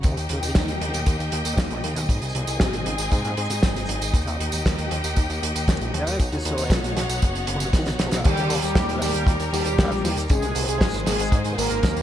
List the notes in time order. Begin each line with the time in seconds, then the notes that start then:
0.03 D#2 A#3 D#4 G4 D#5 G5, kick, closed hi-hat, tambourine
0.17 D#2, closed hi-hat, tambourine
0.29 D#2, closed hi-hat
0.43 D#2, closed hi-hat, tambourine
0.55 D#2, kick, snare, closed hi-hat, tambourine
0.68 D#2, closed hi-hat, tambourine
0.81 D#2, closed hi-hat
0.94 D#2, closed hi-hat, tambourine
1.06 D#2, kick, closed hi-hat, tambourine
1.20 D#2, closed hi-hat, tambourine
1.32 D#2, closed hi-hat
1.45 D#2, closed hi-hat, tambourine
1.57 D#2, kick, snare, closed hi-hat, tambourine
1.70 A#1, closed hi-hat, tambourine
1.84 D#2, closed hi-hat
1.96 D#2, closed hi-hat, tambourine
2.09 G#1 C4 D#4 G#4 G#5, kick, closed hi-hat, tambourine
2.22 C2, closed hi-hat, tambourine
2.35 C2, closed hi-hat
2.47 C2, closed hi-hat, tambourine
2.60 G#1, kick, snare, closed hi-hat, tambourine
2.73 G#1, closed hi-hat, tambourine
2.86 G#1, closed hi-hat
2.98 G#1, closed hi-hat, tambourine
3.12 G#2, kick, closed hi-hat, tambourine
3.25 G#2, closed hi-hat, tambourine
3.37 G#2, closed hi-hat
3.50 G#2, closed hi-hat, tambourine
3.63 G#1, kick, snare, closed hi-hat, tambourine
3.76 G#1, closed hi-hat, tambourine
3.89 G#1, closed hi-hat
4.01 G#1, closed hi-hat, tambourine
4.14 D#2 A#3 G4 G5, kick, closed hi-hat, tambourine
4.27 D#2, closed hi-hat, tambourine
4.40 D#2, closed hi-hat
4.52 D#2, closed hi-hat, tambourine
4.66 D#2, kick, snare, closed hi-hat, tambourine
4.78 D#2, closed hi-hat, tambourine
4.91 D#2, closed hi-hat
5.04 D#2, closed hi-hat, tambourine
5.16 D#2, kick, closed hi-hat, tambourine
5.30 D#2, closed hi-hat, tambourine
5.43 D#2, closed hi-hat
5.55 D#2, closed hi-hat, tambourine
5.68 D#2, kick, snare, closed hi-hat, tambourine
5.81 A#1, closed hi-hat, tambourine
5.94 D#2, closed hi-hat
6.07 D#2, closed hi-hat, tambourine
6.20 B1 B3 F#4 C#5 F#5, kick, closed hi-hat, tambourine
6.32 D#2, closed hi-hat, tambourine
6.45 D#2, closed hi-hat
6.58 D#2, closed hi-hat, tambourine
6.70 B1, kick, snare, closed hi-hat, tambourine
6.84 B1, closed hi-hat, tambourine
6.96 B1, snare, closed hi-hat
7.09 B1, closed hi-hat, tambourine
7.22 F#1, kick, closed hi-hat, tambourine
7.35 F#1, closed hi-hat, tambourine
7.47 F#1, closed hi-hat
7.60 F#1, closed hi-hat, tambourine
7.73 B1, kick, snare, closed hi-hat, tambourine
7.86 B1, snare, closed hi-hat, tambourine
7.99 B1, snare, closed hi-hat
8.11 B1, snare, closed hi-hat, tambourine
8.24 D#2 D#3 G3 A#3 G4 A#4, kick, closed hi-hat, crash, tambourine
8.37 D#2, closed hi-hat, tambourine
8.50 D#2, open hi-hat, tambourine
8.63 D#2 G3 G4, closed hi-hat, tambourine
8.75 D#2, kick, snare, closed hi-hat, tambourine
8.89 D#2, closed hi-hat, tambourine
9.02 D#2 G3 G4, open hi-hat, tambourine
9.14 D#2, closed hi-hat, tambourine
9.27 D#2, kick, closed hi-hat, tambourine
9.40 D#2, closed hi-hat, tambourine
9.53 D#2 G3 G4, open hi-hat, tambourine
9.65 D#2, closed hi-hat, tambourine
9.78 D#2, kick, snare, closed hi-hat, tambourine
9.91 A#1, closed hi-hat, tambourine
10.04 D#2, open hi-hat, tambourine
10.17 D#2, closed hi-hat, tambourine
10.29 G#1 G#3 C4 G#4 C5, kick, closed hi-hat, tambourine
10.42 C2, closed hi-hat, tambourine
10.55 C2, open hi-hat, tambourine
10.68 C2 G#3 G#4, closed hi-hat, tambourine
10.81 G#1, kick, snare, closed hi-hat, tambourine
10.94 G#1, closed hi-hat, tambourine
11.06 G#1 G#3 G#4, snare, open hi-hat, tambourine
11.19 G#1, closed hi-hat, tambourine
11.32 G#2, kick, closed hi-hat, tambourine
11.44 G#2, closed hi-hat, tambourine
11.58 G#1 A#3 A#4, open hi-hat, tambourine
11.70 G#1, closed hi-hat, tambourine
11.83 D#2, kick, snare, closed hi-hat, tambourine
11.96 D#2, closed hi-hat, tambourine